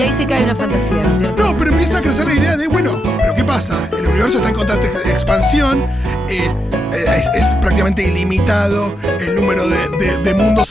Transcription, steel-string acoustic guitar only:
X:1
M:4/4
L:1/16
Q:"Swing" 1/4=180
K:A
V:1 name="Steel-string acoustic guitar"
[C,E,A,CF]2 z2 [C,E,A,CF] z3 [C,E,A,CF]2 z2 [C,E,A,CF] z3 | [C,E,A,CF]2 z2 [C,E,A,CF] z3 [C,E,A,CF]2 z2 [C,E,A,CF] z3 | [C,E,A,CF]2 z2 [C,E,A,CF]2 z2 [C,E,A,CF]2 z2 [C,E,A,CF]2 z2 | [D,F,B,FB]2 z2 [D,F,B,FB]2 z2 [D,F,B,FB]2 z2 [D,F,B,FB]2 z2 |
[D,F,B,FB]2 z2 [D,F,B,FB]2 z2 [D,F,B,FB]2 z2 [D,F,B,FB]2 z2 | [C,E,A,CF]2 z2 [C,E,A,CF]2 z2 [C,E,A,CF]2 z2 [C,E,A,CF]2 z2 | [E,B,CG]2 z2 [E,B,CG]2 z2 [E,B,CG]2 z2 [E,B,CG]2 z2 | [E,B,CG]2 z2 [E,B,CG]2 z2 [E,B,CG]2 z2 [E,B,CG]2 z2 |]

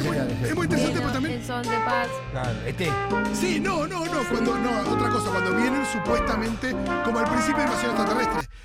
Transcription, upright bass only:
X:1
M:3/4
L:1/8
Q:"Swing" 1/4=150
K:Bb
V:1 name="Upright bass" clef=bass
B,,,4 A,,,2 | B,,,4 _C,,2 | B,,,4 D,,2 | E,,6 |
_A,,,6 | B,,,6 | F,,,4- F,,, z |]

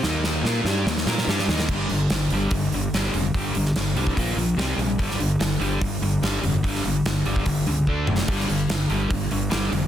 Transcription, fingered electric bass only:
X:1
M:4/4
L:1/8
Q:1/4=146
K:Gm
V:1 name="Fingered electric bass" clef=bass
E,,2 B,, G,, E,, B,, G,, E,, | G,,, G,,, G,,, G,,, G,,, G,,, G,,, F,,, | G,,, G,,, G,,, C,, B,,, B,,, C,, B,,, | G,,, G,,, G,,, G,,, G,,, G,,, G,,, F,,, |
G,,, G,,, G,,, G,,, G,,, ^C,, D,, F,,, | G,,, G,,, G,,, G,,, G,,, G,,, G,,, F,,, |]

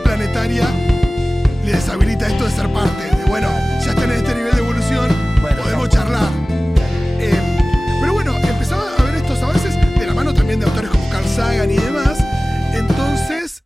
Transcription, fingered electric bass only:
X:1
M:4/4
L:1/8
Q:1/4=108
K:Flyd
V:1 name="Fingered electric bass" clef=bass
F,,,4 F,,,3 E,,,- | E,,,3 z E,,,4 | A,,,4 A,,, C,, D,, E,, | F,,,4 F,,,4 |
F,,,4 F,,,3 E,,,- | E,,,3 z E,,,4 |]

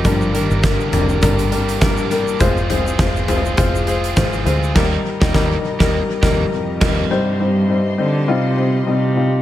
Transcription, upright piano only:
X:1
M:4/4
L:1/16
Q:"Swing 16ths" 1/4=102
K:Cm
V:1 name="Upright piano"
[G,DB] z [G,DB] z [G,DB] z [G,DB] z [G,DB] z [G,DB] z [G,DB] z [G,DB] z | [A,Fc] z [A,Fc] z [A,Fc] z [A,Fc] z [A,Fc] z [A,Fc] z [A,Fc] z [A,Fc] z | [E,G,EB]2 z [G,E] [G,EB]2 z [G,EB]2 z [G,EB]2 z2 [G,EB]2 | [G,CEc] z [G,CEc] z [G,CEc] z [G,CEc] z [G,CEF] z [G,CEc] z [G,CEe] z [G,CEF] z |]
V:2 name="Upright piano" clef=bass
G,,6 z8 z2 | z16 | z16 | C,6 z8 z2 |]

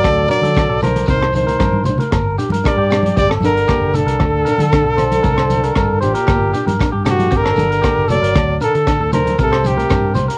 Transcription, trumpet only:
X:1
M:4/4
L:1/8
Q:1/4=116
K:Gm
V:1 name="Trumpet"
d d2 B c c2 z | z2 d2 d B2 A- | A6- A G- | G2 z ^F B3 d- |
d A2 B A G2 z |]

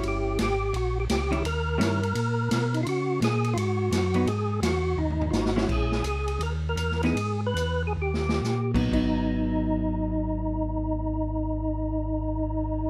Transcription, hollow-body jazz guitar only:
X:1
M:4/4
L:1/8
Q:"Swing" 1/4=170
K:G#m
V:1 name="Hollow-body jazz guitar"
[=G,CE]2 z4 z [D,G,CE] | z2 [D,=G,CE] z4 z | z6 z [F,B,D] | z6 z [G,CE]- |
[G,CE]2 z4 z [E,B,D] | z6 z [F,B,D] | [F,B,D]8- | [F,B,D]8 |]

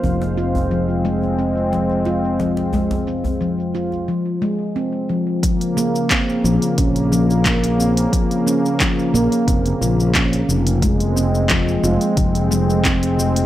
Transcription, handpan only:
X:1
M:4/4
L:1/16
Q:"Swing 16ths" 1/4=89
K:Bbdor
V:1 name="Handpan" clef=bass
F,2 F2 F,2 A, z C2 F,2 F2 F,2 | A, z C2 F,2 F2 F,2 A, z C2 F,2 | F,2 B, z C2 F,2 D2 F,2 B, z C2 | F,2 D2 F,2 B, z C2 F,2 D2 F,2 |
A, z C2 F,2 F2 F,2 A, z C2 F,2 |]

